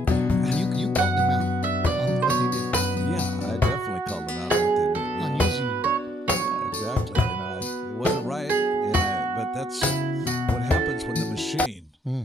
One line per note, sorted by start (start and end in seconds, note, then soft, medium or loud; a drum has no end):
0.07 0.96 B2 medium
0.07 0.28 F#3 medium
0.07 0.51 B3 medium
0.07 1.61 D4 medium
0.07 0.73 F#4 medium
0.07 cajon bass medium
0.07 cajon slap soft
0.07 tambourine soft
0.30 2.06 F#3 medium
0.30 cajon bass medium
0.52 1.18 B3 soft
0.52 cajon slap soft
0.52 tambourine medium
0.74 1.39 F#4 medium
0.74 cajon slap soft
0.74 tambourine soft
0.95 1.85 F#2 medium
0.95 1.63 F#5 medium
0.95 cajon slap medium
0.95 tambourine medium
1.19 2.29 B3 medium
1.19 tambourine soft
1.40 1.84 F#4 medium
1.40 cajon slap soft
1.40 tambourine soft
1.62 3.39 D4 medium
1.62 1.84 E5 medium
1.62 tambourine soft
1.84 2.73 B2 medium
1.84 2.51 F#4 medium
1.84 2.22 D5 medium
1.84 cajon bass medium
1.84 cajon slap soft
1.84 tambourine soft
2.07 3.57 F#3 medium
2.07 tambourine soft
2.22 2.29 C5 medium
2.29 2.95 B3 medium
2.29 2.74 C#5 medium
2.29 cajon slap soft
2.29 tambourine medium
2.52 3.17 F#4 medium
2.52 tambourine medium
2.73 3.62 F#2 medium
2.73 3.59 B4 medium
2.73 cajon slap medium
2.73 tambourine medium
2.96 3.57 B3 medium
2.96 tambourine soft
3.18 3.62 F#4 medium
3.18 cajon slap soft
3.18 tambourine medium
3.40 3.57 D4 medium
3.40 tambourine soft
3.62 4.42 B2 medium
3.62 4.50 F#4 medium
3.62 5.40 F#4 medium
3.62 cajon bass loud
4.06 4.28 A3 soft
4.06 cajon slap soft
4.06 tambourine medium
4.28 4.95 B3 soft
4.50 5.30 F#3 medium
4.50 5.83 D4 medium
4.50 4.92 G#4 medium
4.50 cajon slap medium
4.50 tambourine medium
4.95 7.12 B3 medium
4.95 5.36 A4 medium
4.95 cajon slap soft
5.18 cajon slap soft
5.40 6.19 F#2 medium
5.40 6.72 F#4 medium
5.40 5.83 B4 loud
5.40 cajon bass medium
5.40 cajon slap soft
5.40 tambourine medium
5.84 7.12 D4 medium
5.84 5.96 C#5 medium
6.07 cajon slap soft
6.28 7.08 F#3 medium
6.28 7.15 C#5 loud
6.28 cajon slap medium
6.28 tambourine medium
6.72 7.11 A4 medium
6.72 tambourine medium
6.96 cajon bass medium
7.15 7.96 B2 medium
7.15 8.92 F#4 medium
7.15 8.05 B4 medium
7.15 cajon bass medium
7.61 8.48 B3 medium
7.61 cajon slap soft
7.61 tambourine medium
8.04 8.84 F#3 medium
8.04 9.38 D4 medium
8.04 8.17 A4 medium
8.04 cajon slap medium
8.04 tambourine medium
8.49 10.65 B3 medium
8.49 8.93 G#4 medium
8.49 cajon slap soft
8.49 tambourine medium
8.74 cajon slap soft
8.93 9.73 F#2 medium
8.93 10.71 F#4 medium
8.93 9.81 F#4 medium
8.93 cajon bass medium
8.93 cajon slap soft
8.93 tambourine medium
9.61 cajon slap soft
9.81 10.25 C#3 medium
9.81 10.23 E4 medium
9.81 cajon slap medium
9.81 tambourine loud
10.25 10.70 B2 medium
10.25 10.68 F#4 medium
10.25 tambourine medium
10.49 cajon bass medium
10.70 11.50 A2 medium
10.70 11.59 C#4 medium
10.70 11.37 E4 medium
10.70 11.66 F#4 medium
10.70 11.66 A4 medium
10.70 cajon bass medium
10.70 cajon slap soft
11.15 11.66 E3 medium
11.15 cajon slap soft
11.15 tambourine medium
11.37 11.66 E4 medium
11.58 11.66 A2 medium
11.58 11.66 C#4 medium
11.58 11.66 F#5 medium
11.58 cajon slap medium
11.58 tambourine medium